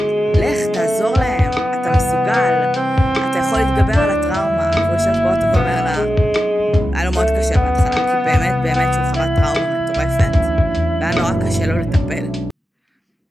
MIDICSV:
0, 0, Header, 1, 6, 480
1, 0, Start_track
1, 0, Tempo, 800000
1, 1403, Time_signature, 4, 2, 24, 8
1, 7503, End_track
2, 0, Start_track
2, 0, Title_t, "Tenor saxophone"
2, 0, Program_c, 0, 66
2, 0, Note_on_c, 0, 56, 78
2, 454, Note_on_c, 0, 57, 72
2, 463, Note_off_c, 0, 56, 0
2, 665, Note_off_c, 0, 57, 0
2, 693, Note_on_c, 0, 59, 72
2, 1384, Note_off_c, 0, 59, 0
2, 1412, Note_on_c, 0, 59, 98
2, 1655, Note_on_c, 0, 60, 84
2, 1664, Note_off_c, 0, 59, 0
2, 2345, Note_off_c, 0, 60, 0
2, 2375, Note_on_c, 0, 62, 85
2, 2586, Note_off_c, 0, 62, 0
2, 2615, Note_on_c, 0, 64, 77
2, 3305, Note_off_c, 0, 64, 0
2, 3334, Note_on_c, 0, 59, 95
2, 3545, Note_off_c, 0, 59, 0
2, 3575, Note_on_c, 0, 56, 76
2, 4194, Note_off_c, 0, 56, 0
2, 4296, Note_on_c, 0, 57, 79
2, 4506, Note_off_c, 0, 57, 0
2, 4532, Note_on_c, 0, 59, 80
2, 5224, Note_off_c, 0, 59, 0
2, 5253, Note_on_c, 0, 59, 92
2, 5465, Note_off_c, 0, 59, 0
2, 5495, Note_on_c, 0, 64, 71
2, 7145, Note_off_c, 0, 64, 0
2, 7503, End_track
3, 0, Start_track
3, 0, Title_t, "Tine electric piano"
3, 0, Program_c, 1, 4
3, 0, Control_c, 1, 64, 127
3, 0, Note_on_c, 1, 50, 51
3, 0, Note_on_c, 1, 56, 51
3, 0, Note_on_c, 1, 59, 56
3, 0, Note_on_c, 1, 61, 55
3, 0, Note_on_c, 1, 66, 72
3, 162, Note_on_c, 1, 49, 62
3, 182, Note_on_c, 1, 54, 52
3, 194, Note_off_c, 1, 61, 0
3, 199, Note_off_c, 1, 56, 0
3, 201, Note_on_c, 1, 61, 49
3, 204, Note_off_c, 1, 59, 0
3, 211, Control_c, 1, 64, 0
3, 214, Note_off_c, 1, 50, 0
3, 214, Note_off_c, 1, 66, 0
3, 220, Note_on_c, 1, 59, 55
3, 238, Note_on_c, 1, 64, 69
3, 312, Control_c, 1, 64, 127
3, 1119, Note_on_c, 1, 48, 56
3, 1123, Note_off_c, 1, 49, 0
3, 1133, Note_off_c, 1, 54, 0
3, 1139, Note_on_c, 1, 52, 60
3, 1143, Note_off_c, 1, 61, 0
3, 1153, Note_off_c, 1, 59, 0
3, 1159, Note_on_c, 1, 55, 55
3, 1162, Note_off_c, 1, 64, 0
3, 1170, Control_c, 1, 64, 0
3, 1178, Note_on_c, 1, 71, 59
3, 1196, Note_on_c, 1, 64, 68
3, 1263, Control_c, 1, 64, 127
3, 2317, Note_off_c, 1, 48, 0
3, 2327, Note_off_c, 1, 52, 0
3, 2337, Note_off_c, 1, 55, 0
3, 2340, Note_on_c, 1, 50, 64
3, 2347, Note_off_c, 1, 71, 0
3, 2348, Note_on_c, 1, 54, 55
3, 2356, Note_off_c, 1, 64, 0
3, 2358, Note_on_c, 1, 57, 60
3, 2368, Note_on_c, 1, 73, 54
3, 2370, Control_c, 1, 64, 0
3, 2377, Note_on_c, 1, 64, 72
3, 2464, Control_c, 1, 64, 127
3, 2830, Note_off_c, 1, 50, 0
3, 2836, Note_off_c, 1, 54, 0
3, 2837, Note_on_c, 1, 50, 64
3, 2841, Note_off_c, 1, 57, 0
3, 2846, Note_off_c, 1, 73, 0
3, 2847, Note_on_c, 1, 54, 57
3, 2850, Note_off_c, 1, 64, 0
3, 2852, Control_c, 1, 64, 0
3, 2856, Note_on_c, 1, 57, 55
3, 2866, Note_on_c, 1, 58, 61
3, 2876, Note_on_c, 1, 64, 74
3, 2944, Control_c, 1, 64, 127
3, 3294, Note_on_c, 1, 61, 58
3, 3297, Note_off_c, 1, 54, 0
3, 3304, Note_on_c, 1, 54, 57
3, 3313, Note_on_c, 1, 56, 55
3, 3320, Note_off_c, 1, 50, 0
3, 3323, Note_on_c, 1, 59, 55
3, 3330, Note_off_c, 1, 57, 0
3, 3331, Control_c, 1, 64, 0
3, 3333, Note_on_c, 1, 62, 72
3, 3335, Note_off_c, 1, 58, 0
3, 3340, Note_off_c, 1, 64, 0
3, 3425, Control_c, 1, 64, 127
3, 4006, Note_on_c, 1, 49, 60
3, 4018, Note_off_c, 1, 54, 0
3, 4025, Note_on_c, 1, 54, 50
3, 4029, Note_off_c, 1, 61, 0
3, 4038, Note_off_c, 1, 56, 0
3, 4043, Note_off_c, 1, 59, 0
3, 4044, Note_on_c, 1, 61, 59
3, 4048, Note_off_c, 1, 62, 0
3, 4050, Control_c, 1, 64, 0
3, 4064, Note_on_c, 1, 59, 57
3, 4084, Note_on_c, 1, 64, 69
3, 4139, Control_c, 1, 64, 127
3, 4954, Note_on_c, 1, 48, 64
3, 4965, Note_off_c, 1, 49, 0
3, 4972, Note_on_c, 1, 52, 54
3, 4975, Note_off_c, 1, 54, 0
3, 4985, Note_off_c, 1, 61, 0
3, 4993, Note_on_c, 1, 55, 59
3, 4995, Note_off_c, 1, 59, 0
3, 5005, Note_off_c, 1, 64, 0
3, 5012, Control_c, 1, 64, 0
3, 5012, Note_on_c, 1, 59, 58
3, 5031, Note_on_c, 1, 64, 70
3, 5133, Control_c, 1, 64, 127
3, 6155, Note_off_c, 1, 48, 0
3, 6164, Note_off_c, 1, 52, 0
3, 6169, Note_on_c, 1, 61, 82
3, 6174, Note_off_c, 1, 55, 0
3, 6180, Note_on_c, 1, 52, 65
3, 6184, Note_off_c, 1, 59, 0
3, 6189, Note_on_c, 1, 54, 72
3, 6194, Note_off_c, 1, 64, 0
3, 6198, Note_on_c, 1, 57, 70
3, 6209, Note_on_c, 1, 62, 79
3, 6211, Control_c, 1, 64, 0
3, 6307, Control_c, 1, 64, 127
3, 6649, Note_on_c, 1, 46, 81
3, 6654, Note_off_c, 1, 52, 0
3, 6661, Note_on_c, 1, 52, 66
3, 6662, Note_off_c, 1, 54, 0
3, 6666, Note_off_c, 1, 61, 0
3, 6669, Note_on_c, 1, 54, 69
3, 6672, Note_off_c, 1, 57, 0
3, 6680, Note_on_c, 1, 57, 71
3, 6686, Note_off_c, 1, 62, 0
3, 6690, Control_c, 1, 64, 0
3, 6690, Note_on_c, 1, 60, 62
3, 6728, Note_on_c, 1, 62, 82
3, 6734, Note_off_c, 1, 60, 0
3, 6798, Control_c, 1, 64, 127
3, 7131, Note_on_c, 1, 61, 69
3, 7133, Note_off_c, 1, 54, 0
3, 7140, Note_on_c, 1, 54, 66
3, 7146, Note_off_c, 1, 46, 0
3, 7150, Note_on_c, 1, 56, 60
3, 7152, Note_off_c, 1, 52, 0
3, 7159, Note_on_c, 1, 59, 61
3, 7162, Note_off_c, 1, 57, 0
3, 7162, Note_off_c, 1, 62, 0
3, 7169, Note_on_c, 1, 62, 76
3, 7170, Control_c, 1, 64, 0
3, 7278, Control_c, 1, 64, 127
3, 7503, Note_off_c, 1, 54, 0
3, 7503, Note_off_c, 1, 56, 0
3, 7503, Note_off_c, 1, 59, 0
3, 7503, Note_off_c, 1, 61, 0
3, 7503, Note_off_c, 1, 62, 0
3, 7503, End_track
4, 0, Start_track
4, 0, Title_t, "Upright bass"
4, 0, Program_c, 2, 32
4, 2128, Note_on_c, 2, 36, 76
4, 2351, Note_off_c, 2, 36, 0
4, 2364, Note_on_c, 2, 38, 95
4, 2589, Note_off_c, 2, 38, 0
4, 2606, Note_on_c, 2, 40, 80
4, 2830, Note_off_c, 2, 40, 0
4, 2846, Note_on_c, 2, 30, 99
4, 3206, Note_off_c, 2, 30, 0
4, 3231, Note_on_c, 2, 33, 84
4, 3319, Note_off_c, 2, 33, 0
4, 3327, Note_on_c, 2, 35, 97
4, 3687, Note_off_c, 2, 35, 0
4, 4045, Note_on_c, 2, 37, 92
4, 4500, Note_off_c, 2, 37, 0
4, 4536, Note_on_c, 2, 38, 81
4, 4755, Note_off_c, 2, 38, 0
4, 5006, Note_on_c, 2, 36, 82
4, 5606, Note_off_c, 2, 36, 0
4, 5968, Note_on_c, 2, 36, 81
4, 6191, Note_off_c, 2, 36, 0
4, 6204, Note_on_c, 2, 38, 98
4, 6429, Note_off_c, 2, 38, 0
4, 6449, Note_on_c, 2, 40, 78
4, 6672, Note_off_c, 2, 40, 0
4, 6689, Note_on_c, 2, 30, 95
4, 7048, Note_off_c, 2, 30, 0
4, 7072, Note_on_c, 2, 33, 82
4, 7159, Note_off_c, 2, 33, 0
4, 7166, Note_on_c, 2, 35, 97
4, 7503, Note_off_c, 2, 35, 0
4, 7503, End_track
5, 0, Start_track
5, 0, Title_t, "Muted upright bass strokes"
5, 2033, Note_on_c, 9, 29, 42
5, 2093, Note_off_c, 9, 29, 0
5, 3954, Note_on_c, 9, 29, 47
5, 4014, Note_off_c, 9, 29, 0
5, 5875, Note_on_c, 9, 29, 47
5, 5935, Note_off_c, 9, 29, 0
5, 7503, End_track
6, 0, Start_track
6, 0, Title_t, "Drums"
6, 204, Note_on_c, 9, 36, 103
6, 206, Note_on_c, 9, 42, 61
6, 264, Note_off_c, 9, 36, 0
6, 266, Note_off_c, 9, 42, 0
6, 442, Note_on_c, 9, 42, 81
6, 502, Note_off_c, 9, 42, 0
6, 689, Note_on_c, 9, 42, 56
6, 694, Note_on_c, 9, 36, 78
6, 749, Note_off_c, 9, 42, 0
6, 754, Note_off_c, 9, 36, 0
6, 834, Note_on_c, 9, 36, 90
6, 894, Note_off_c, 9, 36, 0
6, 914, Note_on_c, 9, 42, 79
6, 940, Note_on_c, 9, 37, 102
6, 974, Note_off_c, 9, 42, 0
6, 1000, Note_off_c, 9, 37, 0
6, 1164, Note_on_c, 9, 36, 103
6, 1164, Note_on_c, 9, 42, 57
6, 1224, Note_off_c, 9, 36, 0
6, 1224, Note_off_c, 9, 42, 0
6, 1404, Note_on_c, 9, 42, 70
6, 1464, Note_off_c, 9, 42, 0
6, 1644, Note_on_c, 9, 42, 62
6, 1704, Note_off_c, 9, 42, 0
6, 1786, Note_on_c, 9, 36, 90
6, 1846, Note_off_c, 9, 36, 0
6, 1889, Note_on_c, 9, 42, 85
6, 1898, Note_on_c, 9, 37, 107
6, 1949, Note_off_c, 9, 42, 0
6, 1958, Note_off_c, 9, 37, 0
6, 2126, Note_on_c, 9, 42, 61
6, 2186, Note_off_c, 9, 42, 0
6, 2276, Note_on_c, 9, 36, 99
6, 2336, Note_off_c, 9, 36, 0
6, 2360, Note_on_c, 9, 42, 87
6, 2362, Note_on_c, 9, 36, 90
6, 2420, Note_off_c, 9, 42, 0
6, 2422, Note_off_c, 9, 36, 0
6, 2606, Note_on_c, 9, 42, 58
6, 2666, Note_off_c, 9, 42, 0
6, 2835, Note_on_c, 9, 42, 79
6, 2861, Note_on_c, 9, 37, 113
6, 2895, Note_off_c, 9, 42, 0
6, 2921, Note_off_c, 9, 37, 0
6, 3085, Note_on_c, 9, 42, 57
6, 3145, Note_off_c, 9, 42, 0
6, 3324, Note_on_c, 9, 36, 97
6, 3324, Note_on_c, 9, 42, 75
6, 3384, Note_off_c, 9, 36, 0
6, 3384, Note_off_c, 9, 42, 0
6, 3564, Note_on_c, 9, 42, 62
6, 3624, Note_off_c, 9, 42, 0
6, 3705, Note_on_c, 9, 36, 89
6, 3765, Note_off_c, 9, 36, 0
6, 3806, Note_on_c, 9, 42, 91
6, 3815, Note_on_c, 9, 37, 102
6, 3866, Note_off_c, 9, 42, 0
6, 3875, Note_off_c, 9, 37, 0
6, 4042, Note_on_c, 9, 36, 100
6, 4044, Note_on_c, 9, 42, 63
6, 4102, Note_off_c, 9, 36, 0
6, 4104, Note_off_c, 9, 42, 0
6, 4279, Note_on_c, 9, 42, 89
6, 4339, Note_off_c, 9, 42, 0
6, 4526, Note_on_c, 9, 42, 56
6, 4533, Note_on_c, 9, 36, 79
6, 4586, Note_off_c, 9, 42, 0
6, 4593, Note_off_c, 9, 36, 0
6, 4672, Note_on_c, 9, 36, 86
6, 4732, Note_off_c, 9, 36, 0
6, 4754, Note_on_c, 9, 42, 74
6, 4780, Note_on_c, 9, 37, 111
6, 4814, Note_off_c, 9, 42, 0
6, 4840, Note_off_c, 9, 37, 0
6, 5003, Note_on_c, 9, 36, 96
6, 5004, Note_on_c, 9, 42, 55
6, 5063, Note_off_c, 9, 36, 0
6, 5064, Note_off_c, 9, 42, 0
6, 5244, Note_on_c, 9, 42, 73
6, 5304, Note_off_c, 9, 42, 0
6, 5485, Note_on_c, 9, 42, 63
6, 5545, Note_off_c, 9, 42, 0
6, 5625, Note_on_c, 9, 36, 89
6, 5685, Note_off_c, 9, 36, 0
6, 5727, Note_on_c, 9, 42, 84
6, 5737, Note_on_c, 9, 37, 103
6, 5787, Note_off_c, 9, 42, 0
6, 5797, Note_off_c, 9, 37, 0
6, 5966, Note_on_c, 9, 42, 62
6, 6026, Note_off_c, 9, 42, 0
6, 6117, Note_on_c, 9, 36, 96
6, 6177, Note_off_c, 9, 36, 0
6, 6200, Note_on_c, 9, 42, 82
6, 6203, Note_on_c, 9, 36, 92
6, 6260, Note_off_c, 9, 42, 0
6, 6263, Note_off_c, 9, 36, 0
6, 6348, Note_on_c, 9, 36, 76
6, 6408, Note_off_c, 9, 36, 0
6, 6447, Note_on_c, 9, 42, 56
6, 6507, Note_off_c, 9, 42, 0
6, 6674, Note_on_c, 9, 42, 81
6, 6700, Note_on_c, 9, 37, 108
6, 6734, Note_off_c, 9, 42, 0
6, 6760, Note_off_c, 9, 37, 0
6, 6925, Note_on_c, 9, 42, 58
6, 6985, Note_off_c, 9, 42, 0
6, 7164, Note_on_c, 9, 36, 99
6, 7164, Note_on_c, 9, 42, 72
6, 7224, Note_off_c, 9, 36, 0
6, 7224, Note_off_c, 9, 42, 0
6, 7404, Note_on_c, 9, 42, 58
6, 7464, Note_off_c, 9, 42, 0
6, 7503, End_track
0, 0, End_of_file